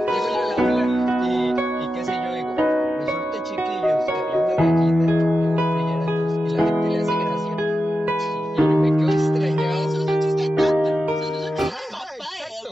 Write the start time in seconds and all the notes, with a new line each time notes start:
Already playing: G#1 G#2 G#3 B3 D#4 F#4 G#4 B4 C#5 D#5
0.08 A#4 B4 F#5
0.33 B4 G#5
0.57 B1 B2 B3 C#4 D#4 B4
1.08 F#4
1.58 C#5
2.08 F#4
2.57 C#4 D#4 B4
3.08 C#5
3.58 F#4
3.83 F#4 D#5
4.08 A#4 C#5 F#5
4.33 F#4 D#5
4.57 E2 E3 B3 E4 G#4
5.08 G#4
5.58 B4
6.08 G#4
6.57 G#3 B3 E4 G#4
7.08 B4
7.58 G#4
8.08 B4
8.57 D#2 D#3 A#3 D#4 G4
9.08 G4
9.58 A#4
10.08 G4
10.57 A#3 D#4 G4
11.08 A#4
11.58 G4, cajon slap